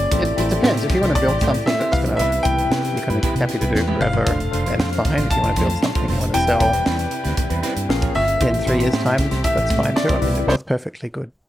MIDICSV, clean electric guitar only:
0, 0, Header, 1, 3, 480
1, 0, Start_track
1, 0, Tempo, 518135
1, 107, Time_signature, 4, 2, 24, 8
1, 9786, End_track
2, 0, Start_track
2, 0, Title_t, "Clean electric guitar"
2, 0, Program_c, 0, 27
2, 115, Note_on_c, 0, 57, 81
2, 116, Note_on_c, 0, 64, 74
2, 120, Note_on_c, 0, 72, 88
2, 122, Note_on_c, 0, 67, 86
2, 221, Note_off_c, 0, 72, 0
2, 222, Note_off_c, 0, 67, 0
2, 227, Note_off_c, 0, 64, 0
2, 234, Note_off_c, 0, 57, 0
2, 353, Note_on_c, 0, 57, 73
2, 357, Note_on_c, 0, 64, 73
2, 358, Note_on_c, 0, 67, 70
2, 365, Note_on_c, 0, 72, 78
2, 447, Note_off_c, 0, 57, 0
2, 449, Note_off_c, 0, 64, 0
2, 449, Note_off_c, 0, 67, 0
2, 453, Note_off_c, 0, 72, 0
2, 474, Note_on_c, 0, 72, 67
2, 475, Note_on_c, 0, 67, 60
2, 479, Note_on_c, 0, 64, 54
2, 483, Note_on_c, 0, 57, 54
2, 567, Note_off_c, 0, 72, 0
2, 568, Note_off_c, 0, 67, 0
2, 570, Note_off_c, 0, 64, 0
2, 572, Note_off_c, 0, 57, 0
2, 591, Note_on_c, 0, 57, 87
2, 595, Note_on_c, 0, 64, 83
2, 596, Note_on_c, 0, 67, 98
2, 602, Note_on_c, 0, 72, 107
2, 702, Note_off_c, 0, 72, 0
2, 706, Note_off_c, 0, 64, 0
2, 706, Note_off_c, 0, 67, 0
2, 713, Note_off_c, 0, 57, 0
2, 946, Note_on_c, 0, 72, 59
2, 952, Note_on_c, 0, 67, 59
2, 954, Note_on_c, 0, 64, 56
2, 959, Note_on_c, 0, 57, 53
2, 1044, Note_off_c, 0, 72, 0
2, 1047, Note_off_c, 0, 67, 0
2, 1048, Note_off_c, 0, 64, 0
2, 1050, Note_off_c, 0, 57, 0
2, 1195, Note_on_c, 0, 72, 68
2, 1198, Note_on_c, 0, 67, 57
2, 1199, Note_on_c, 0, 64, 57
2, 1205, Note_on_c, 0, 57, 55
2, 1288, Note_off_c, 0, 72, 0
2, 1290, Note_off_c, 0, 67, 0
2, 1291, Note_off_c, 0, 64, 0
2, 1293, Note_off_c, 0, 57, 0
2, 1313, Note_on_c, 0, 57, 96
2, 1315, Note_on_c, 0, 64, 109
2, 1318, Note_on_c, 0, 67, 97
2, 1323, Note_on_c, 0, 72, 100
2, 1422, Note_off_c, 0, 72, 0
2, 1425, Note_off_c, 0, 67, 0
2, 1431, Note_off_c, 0, 64, 0
2, 1434, Note_off_c, 0, 57, 0
2, 1668, Note_on_c, 0, 72, 89
2, 1671, Note_on_c, 0, 67, 86
2, 1673, Note_on_c, 0, 64, 87
2, 1680, Note_on_c, 0, 57, 69
2, 1786, Note_off_c, 0, 64, 0
2, 1787, Note_off_c, 0, 57, 0
2, 1788, Note_off_c, 0, 67, 0
2, 1790, Note_on_c, 0, 59, 65
2, 1792, Note_off_c, 0, 72, 0
2, 1797, Note_on_c, 0, 64, 66
2, 1800, Note_on_c, 0, 67, 71
2, 1800, Note_on_c, 0, 71, 71
2, 1887, Note_off_c, 0, 59, 0
2, 1890, Note_off_c, 0, 64, 0
2, 1891, Note_off_c, 0, 67, 0
2, 1891, Note_off_c, 0, 71, 0
2, 2037, Note_on_c, 0, 59, 86
2, 2038, Note_on_c, 0, 64, 89
2, 2046, Note_on_c, 0, 67, 92
2, 2048, Note_on_c, 0, 71, 97
2, 2148, Note_off_c, 0, 71, 0
2, 2151, Note_off_c, 0, 67, 0
2, 2155, Note_off_c, 0, 64, 0
2, 2157, Note_off_c, 0, 59, 0
2, 2273, Note_on_c, 0, 59, 65
2, 2273, Note_on_c, 0, 64, 64
2, 2277, Note_on_c, 0, 67, 75
2, 2280, Note_on_c, 0, 71, 72
2, 2368, Note_off_c, 0, 59, 0
2, 2368, Note_off_c, 0, 64, 0
2, 2370, Note_off_c, 0, 67, 0
2, 2372, Note_off_c, 0, 71, 0
2, 2392, Note_on_c, 0, 71, 60
2, 2400, Note_on_c, 0, 67, 58
2, 2403, Note_on_c, 0, 59, 52
2, 2403, Note_on_c, 0, 64, 56
2, 2488, Note_off_c, 0, 71, 0
2, 2491, Note_off_c, 0, 67, 0
2, 2493, Note_off_c, 0, 59, 0
2, 2493, Note_off_c, 0, 64, 0
2, 2509, Note_on_c, 0, 59, 91
2, 2512, Note_on_c, 0, 64, 93
2, 2517, Note_on_c, 0, 67, 98
2, 2521, Note_on_c, 0, 71, 104
2, 2625, Note_off_c, 0, 71, 0
2, 2627, Note_off_c, 0, 67, 0
2, 2629, Note_off_c, 0, 64, 0
2, 2633, Note_off_c, 0, 59, 0
2, 2869, Note_on_c, 0, 71, 71
2, 2870, Note_on_c, 0, 67, 56
2, 2873, Note_on_c, 0, 64, 52
2, 2876, Note_on_c, 0, 59, 57
2, 2966, Note_off_c, 0, 71, 0
2, 2967, Note_off_c, 0, 67, 0
2, 2968, Note_off_c, 0, 64, 0
2, 2969, Note_off_c, 0, 59, 0
2, 2995, Note_on_c, 0, 59, 85
2, 2999, Note_on_c, 0, 64, 88
2, 3003, Note_on_c, 0, 67, 99
2, 3003, Note_on_c, 0, 71, 101
2, 3107, Note_off_c, 0, 71, 0
2, 3111, Note_off_c, 0, 67, 0
2, 3112, Note_off_c, 0, 64, 0
2, 3116, Note_off_c, 0, 59, 0
2, 3352, Note_on_c, 0, 71, 65
2, 3353, Note_on_c, 0, 67, 61
2, 3357, Note_on_c, 0, 64, 55
2, 3362, Note_on_c, 0, 59, 56
2, 3448, Note_off_c, 0, 67, 0
2, 3448, Note_off_c, 0, 71, 0
2, 3451, Note_off_c, 0, 64, 0
2, 3453, Note_off_c, 0, 59, 0
2, 3591, Note_on_c, 0, 67, 90
2, 3592, Note_on_c, 0, 71, 87
2, 3600, Note_on_c, 0, 59, 73
2, 3600, Note_on_c, 0, 64, 82
2, 3705, Note_off_c, 0, 59, 0
2, 3708, Note_off_c, 0, 64, 0
2, 3712, Note_off_c, 0, 67, 0
2, 3715, Note_off_c, 0, 71, 0
2, 3716, Note_on_c, 0, 59, 53
2, 3719, Note_on_c, 0, 64, 56
2, 3724, Note_on_c, 0, 67, 62
2, 3727, Note_on_c, 0, 71, 68
2, 3810, Note_off_c, 0, 59, 0
2, 3812, Note_off_c, 0, 64, 0
2, 3814, Note_off_c, 0, 67, 0
2, 3816, Note_off_c, 0, 71, 0
2, 3961, Note_on_c, 0, 57, 79
2, 3962, Note_on_c, 0, 62, 85
2, 3964, Note_on_c, 0, 65, 88
2, 3967, Note_on_c, 0, 72, 87
2, 4078, Note_off_c, 0, 72, 0
2, 4079, Note_off_c, 0, 57, 0
2, 4080, Note_off_c, 0, 62, 0
2, 4081, Note_off_c, 0, 65, 0
2, 4201, Note_on_c, 0, 57, 69
2, 4202, Note_on_c, 0, 62, 74
2, 4204, Note_on_c, 0, 65, 78
2, 4205, Note_on_c, 0, 72, 76
2, 4293, Note_off_c, 0, 57, 0
2, 4293, Note_off_c, 0, 62, 0
2, 4294, Note_off_c, 0, 65, 0
2, 4295, Note_off_c, 0, 72, 0
2, 4314, Note_on_c, 0, 72, 72
2, 4320, Note_on_c, 0, 65, 60
2, 4323, Note_on_c, 0, 62, 64
2, 4326, Note_on_c, 0, 57, 56
2, 4409, Note_off_c, 0, 72, 0
2, 4412, Note_off_c, 0, 65, 0
2, 4414, Note_off_c, 0, 62, 0
2, 4415, Note_off_c, 0, 57, 0
2, 4431, Note_on_c, 0, 57, 77
2, 4435, Note_on_c, 0, 62, 83
2, 4439, Note_on_c, 0, 65, 85
2, 4443, Note_on_c, 0, 72, 96
2, 4546, Note_off_c, 0, 72, 0
2, 4547, Note_off_c, 0, 65, 0
2, 4551, Note_off_c, 0, 62, 0
2, 4555, Note_off_c, 0, 57, 0
2, 4792, Note_on_c, 0, 72, 70
2, 4800, Note_on_c, 0, 62, 68
2, 4800, Note_on_c, 0, 65, 64
2, 4802, Note_on_c, 0, 57, 52
2, 4888, Note_off_c, 0, 72, 0
2, 4892, Note_off_c, 0, 62, 0
2, 4892, Note_off_c, 0, 65, 0
2, 4893, Note_off_c, 0, 57, 0
2, 5043, Note_on_c, 0, 72, 71
2, 5046, Note_on_c, 0, 62, 55
2, 5047, Note_on_c, 0, 65, 67
2, 5054, Note_on_c, 0, 57, 49
2, 5134, Note_off_c, 0, 72, 0
2, 5135, Note_off_c, 0, 62, 0
2, 5136, Note_off_c, 0, 65, 0
2, 5139, Note_off_c, 0, 57, 0
2, 5162, Note_on_c, 0, 57, 78
2, 5166, Note_on_c, 0, 62, 90
2, 5167, Note_on_c, 0, 65, 93
2, 5170, Note_on_c, 0, 72, 97
2, 5270, Note_off_c, 0, 72, 0
2, 5274, Note_off_c, 0, 65, 0
2, 5277, Note_off_c, 0, 62, 0
2, 5280, Note_off_c, 0, 57, 0
2, 5517, Note_on_c, 0, 72, 85
2, 5522, Note_on_c, 0, 62, 74
2, 5522, Note_on_c, 0, 65, 90
2, 5527, Note_on_c, 0, 57, 73
2, 5628, Note_off_c, 0, 57, 0
2, 5632, Note_off_c, 0, 62, 0
2, 5633, Note_off_c, 0, 65, 0
2, 5638, Note_off_c, 0, 72, 0
2, 5639, Note_on_c, 0, 57, 63
2, 5643, Note_on_c, 0, 62, 55
2, 5644, Note_on_c, 0, 65, 63
2, 5648, Note_on_c, 0, 72, 65
2, 5732, Note_off_c, 0, 57, 0
2, 5734, Note_off_c, 0, 62, 0
2, 5734, Note_off_c, 0, 65, 0
2, 5736, Note_off_c, 0, 72, 0
2, 5869, Note_on_c, 0, 55, 80
2, 5873, Note_on_c, 0, 60, 89
2, 5879, Note_on_c, 0, 64, 90
2, 5882, Note_on_c, 0, 71, 89
2, 5987, Note_off_c, 0, 71, 0
2, 5989, Note_off_c, 0, 64, 0
2, 5990, Note_off_c, 0, 60, 0
2, 5994, Note_off_c, 0, 55, 0
2, 6111, Note_on_c, 0, 55, 70
2, 6120, Note_on_c, 0, 60, 67
2, 6120, Note_on_c, 0, 64, 64
2, 6123, Note_on_c, 0, 71, 74
2, 6208, Note_off_c, 0, 55, 0
2, 6212, Note_off_c, 0, 60, 0
2, 6212, Note_off_c, 0, 64, 0
2, 6214, Note_off_c, 0, 71, 0
2, 6236, Note_on_c, 0, 71, 61
2, 6239, Note_on_c, 0, 64, 62
2, 6241, Note_on_c, 0, 60, 55
2, 6245, Note_on_c, 0, 55, 57
2, 6330, Note_off_c, 0, 71, 0
2, 6332, Note_off_c, 0, 60, 0
2, 6332, Note_off_c, 0, 64, 0
2, 6335, Note_off_c, 0, 55, 0
2, 6357, Note_on_c, 0, 55, 96
2, 6362, Note_on_c, 0, 60, 97
2, 6367, Note_on_c, 0, 64, 102
2, 6367, Note_on_c, 0, 71, 94
2, 6464, Note_off_c, 0, 64, 0
2, 6464, Note_off_c, 0, 71, 0
2, 6467, Note_off_c, 0, 60, 0
2, 6477, Note_off_c, 0, 55, 0
2, 6704, Note_on_c, 0, 71, 81
2, 6709, Note_on_c, 0, 64, 65
2, 6713, Note_on_c, 0, 60, 59
2, 6715, Note_on_c, 0, 55, 61
2, 6804, Note_off_c, 0, 71, 0
2, 6807, Note_off_c, 0, 64, 0
2, 6808, Note_off_c, 0, 60, 0
2, 6810, Note_off_c, 0, 55, 0
2, 6944, Note_on_c, 0, 71, 78
2, 6950, Note_on_c, 0, 60, 71
2, 6950, Note_on_c, 0, 64, 65
2, 6954, Note_on_c, 0, 55, 60
2, 7044, Note_off_c, 0, 71, 0
2, 7047, Note_off_c, 0, 60, 0
2, 7047, Note_off_c, 0, 64, 0
2, 7049, Note_off_c, 0, 55, 0
2, 7063, Note_on_c, 0, 55, 94
2, 7066, Note_on_c, 0, 60, 92
2, 7067, Note_on_c, 0, 64, 100
2, 7070, Note_on_c, 0, 71, 101
2, 7176, Note_off_c, 0, 71, 0
2, 7177, Note_off_c, 0, 64, 0
2, 7182, Note_off_c, 0, 60, 0
2, 7191, Note_off_c, 0, 55, 0
2, 7424, Note_on_c, 0, 73, 86
2, 7427, Note_on_c, 0, 68, 81
2, 7432, Note_on_c, 0, 58, 70
2, 7432, Note_on_c, 0, 65, 68
2, 7538, Note_off_c, 0, 58, 0
2, 7542, Note_off_c, 0, 65, 0
2, 7545, Note_off_c, 0, 68, 0
2, 7547, Note_off_c, 0, 73, 0
2, 7549, Note_on_c, 0, 58, 62
2, 7554, Note_on_c, 0, 65, 63
2, 7556, Note_on_c, 0, 68, 65
2, 7558, Note_on_c, 0, 73, 73
2, 7647, Note_off_c, 0, 58, 0
2, 7649, Note_off_c, 0, 65, 0
2, 7650, Note_off_c, 0, 68, 0
2, 7651, Note_off_c, 0, 73, 0
2, 7791, Note_on_c, 0, 60, 83
2, 7793, Note_on_c, 0, 64, 92
2, 7797, Note_on_c, 0, 67, 93
2, 7797, Note_on_c, 0, 72, 98
2, 7897, Note_off_c, 0, 72, 0
2, 7902, Note_off_c, 0, 67, 0
2, 7905, Note_off_c, 0, 64, 0
2, 7915, Note_off_c, 0, 60, 0
2, 8029, Note_on_c, 0, 60, 72
2, 8033, Note_on_c, 0, 64, 75
2, 8035, Note_on_c, 0, 67, 76
2, 8041, Note_on_c, 0, 72, 72
2, 8127, Note_off_c, 0, 60, 0
2, 8129, Note_off_c, 0, 64, 0
2, 8129, Note_off_c, 0, 67, 0
2, 8133, Note_off_c, 0, 72, 0
2, 8150, Note_on_c, 0, 72, 69
2, 8151, Note_on_c, 0, 67, 69
2, 8155, Note_on_c, 0, 64, 62
2, 8159, Note_on_c, 0, 60, 53
2, 8247, Note_off_c, 0, 67, 0
2, 8247, Note_off_c, 0, 72, 0
2, 8249, Note_off_c, 0, 64, 0
2, 8252, Note_off_c, 0, 60, 0
2, 8273, Note_on_c, 0, 60, 96
2, 8277, Note_on_c, 0, 67, 109
2, 8278, Note_on_c, 0, 64, 98
2, 8282, Note_on_c, 0, 72, 116
2, 8378, Note_off_c, 0, 72, 0
2, 8380, Note_off_c, 0, 67, 0
2, 8382, Note_off_c, 0, 64, 0
2, 8396, Note_off_c, 0, 60, 0
2, 8626, Note_on_c, 0, 67, 69
2, 8626, Note_on_c, 0, 72, 73
2, 8633, Note_on_c, 0, 64, 66
2, 8636, Note_on_c, 0, 60, 55
2, 8725, Note_off_c, 0, 67, 0
2, 8725, Note_off_c, 0, 72, 0
2, 8729, Note_off_c, 0, 64, 0
2, 8730, Note_off_c, 0, 60, 0
2, 9336, Note_on_c, 0, 72, 97
2, 9342, Note_on_c, 0, 67, 94
2, 9344, Note_on_c, 0, 60, 74
2, 9345, Note_on_c, 0, 64, 89
2, 9459, Note_off_c, 0, 60, 0
2, 9459, Note_off_c, 0, 64, 0
2, 9460, Note_off_c, 0, 67, 0
2, 9463, Note_on_c, 0, 59, 55
2, 9467, Note_off_c, 0, 72, 0
2, 9470, Note_on_c, 0, 64, 58
2, 9471, Note_on_c, 0, 67, 66
2, 9472, Note_on_c, 0, 71, 64
2, 9563, Note_off_c, 0, 59, 0
2, 9567, Note_off_c, 0, 64, 0
2, 9567, Note_off_c, 0, 67, 0
2, 9568, Note_off_c, 0, 71, 0
2, 9708, Note_on_c, 0, 59, 91
2, 9714, Note_on_c, 0, 64, 88
2, 9716, Note_on_c, 0, 67, 100
2, 9716, Note_on_c, 0, 71, 94
2, 9786, Note_off_c, 0, 59, 0
2, 9786, Note_off_c, 0, 64, 0
2, 9786, Note_off_c, 0, 67, 0
2, 9786, Note_off_c, 0, 71, 0
2, 9786, End_track
3, 0, Start_track
3, 0, Title_t, "Muted clean electric guitar strokes"
3, 232, Note_on_c, 9, 29, 61
3, 325, Note_off_c, 9, 29, 0
3, 713, Note_on_c, 9, 29, 49
3, 806, Note_off_c, 9, 29, 0
3, 832, Note_on_c, 9, 29, 41
3, 925, Note_off_c, 9, 29, 0
3, 1433, Note_on_c, 9, 29, 58
3, 1525, Note_off_c, 9, 29, 0
3, 1552, Note_on_c, 9, 29, 41
3, 1644, Note_off_c, 9, 29, 0
3, 2160, Note_on_c, 9, 29, 47
3, 2252, Note_off_c, 9, 29, 0
3, 2637, Note_on_c, 9, 29, 45
3, 2729, Note_off_c, 9, 29, 0
3, 2750, Note_on_c, 9, 29, 44
3, 2843, Note_off_c, 9, 29, 0
3, 3118, Note_on_c, 9, 29, 45
3, 3210, Note_off_c, 9, 29, 0
3, 3235, Note_on_c, 9, 29, 46
3, 3327, Note_off_c, 9, 29, 0
3, 3468, Note_on_c, 9, 29, 34
3, 3560, Note_off_c, 9, 29, 0
3, 4089, Note_on_c, 9, 29, 47
3, 4182, Note_off_c, 9, 29, 0
3, 4558, Note_on_c, 9, 29, 50
3, 4650, Note_off_c, 9, 29, 0
3, 4672, Note_on_c, 9, 29, 43
3, 4764, Note_off_c, 9, 29, 0
3, 5281, Note_on_c, 9, 29, 49
3, 5374, Note_off_c, 9, 29, 0
3, 5397, Note_on_c, 9, 29, 46
3, 5490, Note_off_c, 9, 29, 0
3, 5767, Note_on_c, 9, 29, 45
3, 5860, Note_off_c, 9, 29, 0
3, 5998, Note_on_c, 9, 29, 58
3, 6091, Note_off_c, 9, 29, 0
3, 6475, Note_on_c, 9, 29, 52
3, 6567, Note_off_c, 9, 29, 0
3, 6596, Note_on_c, 9, 29, 36
3, 6688, Note_off_c, 9, 29, 0
3, 7187, Note_on_c, 9, 29, 48
3, 7279, Note_off_c, 9, 29, 0
3, 7310, Note_on_c, 9, 29, 37
3, 7403, Note_off_c, 9, 29, 0
3, 7674, Note_on_c, 9, 29, 48
3, 7767, Note_off_c, 9, 29, 0
3, 7908, Note_on_c, 9, 29, 51
3, 8001, Note_off_c, 9, 29, 0
3, 8389, Note_on_c, 9, 29, 46
3, 8481, Note_off_c, 9, 29, 0
3, 8505, Note_on_c, 9, 29, 39
3, 8597, Note_off_c, 9, 29, 0
3, 8871, Note_on_c, 9, 29, 59
3, 8963, Note_off_c, 9, 29, 0
3, 9105, Note_on_c, 9, 29, 54
3, 9198, Note_off_c, 9, 29, 0
3, 9224, Note_on_c, 9, 29, 42
3, 9317, Note_off_c, 9, 29, 0
3, 9584, Note_on_c, 9, 29, 46
3, 9676, Note_off_c, 9, 29, 0
3, 9786, End_track
0, 0, End_of_file